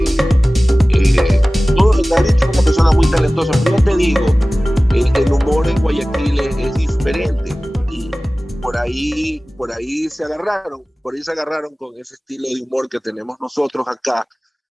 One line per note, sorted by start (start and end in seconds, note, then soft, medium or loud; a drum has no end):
0.00 0.49 E1 loud
0.06 open hi-hat medium
0.06 djembe tone medium
0.06 cabasa medium
0.19 0.30 B4 medium
0.19 cross-stick medium
0.19 closed hi-hat medium
0.19 muted conga soft
0.19 low conga medium
0.19 cabasa soft
0.31 kick loud
0.31 djembe tone medium
0.31 cabasa soft
0.43 0.54 G4 medium
0.43 closed hi-hat soft
0.43 mid tom medium
0.43 muted conga medium
0.43 djembe slap medium
0.43 cabasa soft
0.55 0.99 B1 medium
0.55 open hi-hat medium
0.55 high conga medium
0.55 cabasa medium
0.69 0.80 G4 loud
0.69 closed hi-hat medium
0.69 muted conga soft
0.69 djembe tone medium
0.69 cabasa soft
0.80 kick loud
0.80 cabasa medium
0.93 1.04 G4 loud
0.93 kick medium
0.93 closed hi-hat soft
0.93 djembe tone medium
1.05 1.49 G1 loud
1.05 mid tom medium
1.05 open hi-hat medium
1.05 muted conga soft
1.05 cabasa medium
1.18 1.29 B4 loud
1.18 cross-stick medium
1.18 closed hi-hat medium
1.18 djembe slap loud
1.18 djembe bass medium
1.18 cabasa soft
1.30 1.42 D5 medium
1.30 kick loud
1.30 open hi-hat medium
1.30 muted conga soft
1.30 djembe tone medium
1.30 cabasa medium
1.43 1.53 G4 medium
1.43 closed hi-hat soft
1.43 djembe slap loud
1.54 2.48 E1 medium
1.54 open hi-hat medium
1.54 muted conga medium
1.54 high conga medium
1.54 djembe tone medium
1.54 cabasa medium
1.68 1.79 G4 medium
1.68 closed hi-hat medium
1.68 low conga medium
1.68 cabasa soft
1.79 kick loud
1.79 muted conga medium
1.79 high conga loud
1.79 cabasa soft
1.92 2.03 E4 loud
1.92 closed hi-hat soft
1.92 djembe tone medium
1.92 cabasa soft
2.04 open hi-hat medium
2.04 cabasa medium
2.17 2.28 B4 medium
2.17 cross-stick medium
2.17 closed hi-hat medium
2.17 muted conga soft
2.17 djembe tone medium
2.17 low conga medium
2.17 djembe bass medium
2.17 cabasa soft
2.29 kick loud
2.29 cabasa medium
2.42 2.53 G4 medium
2.42 cross-stick medium
2.42 closed hi-hat soft
2.42 mid tom medium
2.42 muted conga medium
2.42 djembe slap medium
2.42 cabasa soft
2.54 2.71 B1 medium
2.54 open hi-hat medium
2.54 high conga medium
2.54 djembe tone medium
2.54 cabasa medium
2.67 2.78 G4 loud
2.67 closed hi-hat medium
2.67 muted conga soft
2.67 cabasa soft
2.78 3.28 E1 medium
2.78 kick loud
2.78 mid tom medium
2.78 djembe tone medium
2.78 cabasa soft
2.92 3.02 G4 loud
2.92 kick medium
2.92 closed hi-hat soft
2.92 cabasa soft
3.03 3.16 D4 medium
3.03 open hi-hat medium
3.03 high tom medium
3.03 muted conga soft
3.03 low conga loud
3.03 djembe bass medium
3.03 cabasa medium
3.17 3.27 G4 loud
3.17 closed hi-hat medium
3.17 mid tom medium
3.17 djembe slap loud
3.17 djembe tone medium
3.17 cabasa soft
3.28 mid tom medium
3.28 muted conga soft
3.28 cabasa soft
3.41 3.53 B4 medium
3.41 closed hi-hat soft
3.41 mid tom medium
3.41 djembe tone medium
3.41 cabasa soft
3.53 mid tom medium
3.53 open hi-hat medium
3.53 djembe slap loud
3.53 muted conga soft
3.53 high conga medium
3.53 low conga loud
3.53 cabasa medium
3.66 3.73 E4 medium
3.66 cross-stick medium
3.66 closed hi-hat medium
3.66 mid tom medium
3.66 cabasa soft
3.77 4.46 A1 loud
3.77 7.70 C3 medium
3.77 7.70 G3 medium
3.77 7.70 A3 medium
3.77 7.70 E4 medium
3.77 kick loud
3.77 muted conga medium
3.77 high conga medium
3.77 cabasa soft
3.91 4.01 E4 medium
3.91 djembe tone medium
4.03 high conga medium
4.03 cabasa loud
4.16 4.27 B4 medium
4.16 cross-stick medium
4.16 muted conga soft
4.16 cabasa soft
4.27 kick loud
4.27 djembe tone medium
4.27 cabasa soft
4.41 4.51 G4 medium
4.41 muted conga medium
4.41 djembe slap medium
4.41 cabasa soft
4.52 4.96 E1 medium
4.52 high conga medium
4.52 djembe tone medium
4.52 cabasa medium
4.66 4.77 G4 loud
4.66 muted conga soft
4.66 cabasa soft
4.76 kick loud
4.76 cabasa medium
4.90 5.01 G4 loud
4.90 kick medium
4.90 djembe tone loud
5.01 5.45 C2 loud
5.01 muted conga soft
5.01 cabasa medium
5.14 5.26 B4 loud
5.14 cross-stick medium
5.14 djembe slap loud
5.14 djembe tone medium
5.14 djembe bass medium
5.14 cabasa soft
5.27 5.39 D5 medium
5.27 kick loud
5.27 muted conga soft
5.27 cabasa soft
5.40 5.50 G4 medium
5.40 djembe slap loud
5.51 6.44 A1 medium
5.51 muted conga soft
5.51 djembe tone medium
5.51 high conga medium
5.51 cabasa medium
5.64 5.76 G4 medium
5.64 low conga medium
5.64 cabasa soft
5.76 kick loud
5.76 muted conga soft
5.76 djembe tone medium
5.76 high conga loud
5.76 cabasa medium
5.90 6.00 E4 medium
6.01 cabasa medium
6.14 6.25 B4 medium
6.14 cross-stick medium
6.14 muted conga soft
6.14 djembe tone medium
6.14 djembe bass medium
6.14 cabasa soft
6.26 kick loud
6.26 cabasa medium
6.39 6.49 G4 medium
6.39 cross-stick medium
6.39 muted conga soft
6.39 djembe tone medium
6.39 cabasa soft
6.51 6.68 E1 medium
6.51 high conga medium
6.51 cabasa medium
6.64 6.75 G4 loud
6.64 muted conga soft
6.64 cabasa soft
6.75 7.51 A1 medium
6.75 kick loud
6.75 djembe tone medium
6.75 cabasa medium
6.89 6.99 G4 loud
6.89 kick medium
7.00 muted conga medium
7.00 djembe tone medium
7.00 low conga loud
7.00 djembe bass medium
7.00 cabasa medium
7.13 7.24 B4 loud
7.13 djembe slap loud
7.13 cabasa soft
7.25 7.38 D5 medium
7.25 kick loud
7.25 muted conga soft
7.25 cabasa medium
7.38 7.49 G4 medium
7.38 djembe tone medium
7.50 7.67 E1 medium
7.50 muted conga soft
7.50 djembe slap loud
7.50 high conga medium
7.50 low conga loud
7.50 cabasa medium
7.63 7.74 G4 medium
7.63 djembe tone medium
7.63 cabasa soft
7.74 8.43 G1 medium
7.74 11.67 D3 medium
7.74 11.67 F3 medium
7.74 11.67 G3 medium
7.74 11.67 B3 medium
7.74 kick loud
7.74 muted conga soft
7.74 high conga loud
7.74 cabasa soft
7.88 7.98 E4 medium
8.00 high conga medium
8.00 cabasa medium
8.12 8.24 B4 medium
8.12 cross-stick medium
8.12 muted conga soft
8.12 cabasa soft
8.24 kick loud
8.24 cabasa medium
8.38 8.48 G4 medium
8.38 muted conga soft
8.38 cabasa soft
8.49 8.93 D1 medium
8.49 high conga medium
8.49 cabasa medium
8.63 8.73 G4 medium
8.63 muted conga soft
8.63 cabasa soft
8.74 kick loud
8.74 cabasa soft
8.87 8.98 G4 medium
8.87 kick medium
8.99 9.42 B1 medium
8.99 muted conga soft
8.99 cabasa medium
9.11 9.23 B4 loud
9.11 cross-stick medium
9.11 cabasa soft
9.23 9.36 D5 medium
9.23 kick loud
9.23 muted conga soft
9.23 cabasa soft
9.37 9.47 G4 medium
9.48 10.41 G1 medium
9.48 muted conga soft
9.48 high conga medium
9.48 cabasa medium
9.61 9.73 G4 medium
9.61 low conga medium
9.61 cabasa soft
9.73 kick loud
9.73 muted conga soft
9.73 high conga medium
9.73 cabasa soft
9.87 9.97 E4 medium
9.98 cabasa medium
10.11 10.22 B4 medium
10.11 cross-stick medium
10.11 muted conga soft
10.11 cabasa soft
10.23 kick loud
10.23 cabasa soft
10.35 10.46 G4 medium
10.35 cross-stick medium
10.35 muted conga soft
10.35 cabasa soft
10.47 10.65 D1 medium
10.47 high conga medium
10.47 cabasa medium
10.61 10.72 G4 medium
10.61 muted conga soft
10.61 cabasa soft
10.72 10.96 G1 medium
10.72 kick loud
10.72 cabasa medium
10.86 10.96 G4 medium
10.86 kick medium
10.96 11.40 G1 medium
10.96 muted conga soft
10.96 low conga loud
10.96 cabasa medium
11.10 11.21 G4 medium
11.10 cabasa soft
11.22 11.29 E5 medium
11.22 kick loud
11.22 cabasa soft
11.35 11.45 E4 medium
11.46 11.64 F1 medium
11.46 11.54 E4 medium
11.46 muted conga soft
11.46 high conga medium
11.46 low conga loud
11.46 cabasa medium
11.60 11.71 G4 medium
11.60 cabasa soft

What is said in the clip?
eh, David es una persona muy talentosa, pero ya te digo, el humor en Guayaquil es, diferente por ahí, por ahí se agarraron, por ahí se agarraron con ese estilo de humor que tenemos nosotros acá,